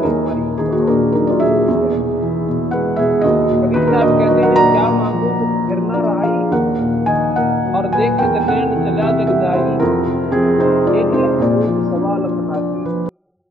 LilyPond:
<<
  \new Staff \with { instrumentName = "Felt piano" } { \time 3/4 \key ees \minor \tempo 4 = 110 <ees' bes'>4 <ees' aes'>16 <bes ges'>16 <d' bes'>8 <ees' bes'>16 <f' d''>16 <aes' fes''>8~ | <aes' fes''>2 <b' ges''>8 <gis' e''>8 | <ges' ees''>4 <ees' ces''>16 <d' bes'>16 <ges' ees''>8 <ges' ees''>16 <bes' ges''>16 <d'' bes''>8~ | <d'' bes''>2 <f' d''>8 <aes' f''>8 |
<bes' ges''>4 <ees'' aes''>8 <bes' ges''>4 <ces'' aes''>8 | <bes' g''>8 <a' ges''>4 <g' e''>8 <g' e''>8 <e' c''>8 | <f' bes'>4 <c' aes'>8 <ees' c''>8 <f' d''>8 <ees' c''>8 | <f' d''>2 d''8 ces''16. ces''32 | }
  \new Staff \with { instrumentName = "Felt piano" } { \clef bass \time 3/4 \key ees \minor ees,8 bes,8 ees8 bes,8 ges8 bes,8 | e,8 b,8 e8 b,8 gis8 b,8 | ees,8 bes,8 ees8 bes,8 ges8 bes,8 | bes,8 f8 bes8 f8 d'8 f8 |
ees,8 bes,8 ees8 bes,8 ges8 bes,8 | e,8 c8 e8 c8 g8 c8 | f,8 c8 f8 c8 aes8 c8 | bes,8 f8 d'8 f8 d'8 f8 | }
>>